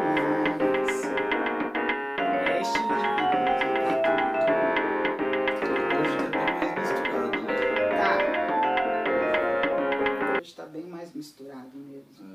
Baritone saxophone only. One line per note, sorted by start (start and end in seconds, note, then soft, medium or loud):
0.00 0.54 F2 medium
0.60 1.00 C3 medium
1.03 1.69 G#2 medium
1.75 2.15 C#3 medium
2.18 2.58 F#2 medium
2.89 3.30 C#3 medium
3.33 3.99 C3 medium
4.04 4.31 G2 medium
4.33 4.46 G2 medium
4.48 5.14 F2 loud
5.19 5.59 C3 medium
5.62 6.28 A#2 loud
6.33 6.60 D#2 medium
6.62 6.76 D#2 medium
6.76 7.17 F2 medium
7.48 7.88 C3 medium
7.91 8.58 F2 medium
8.63 9.03 C3 medium
9.06 9.73 A#2 medium
9.78 10.18 C#3 medium
10.21 10.39 G2 medium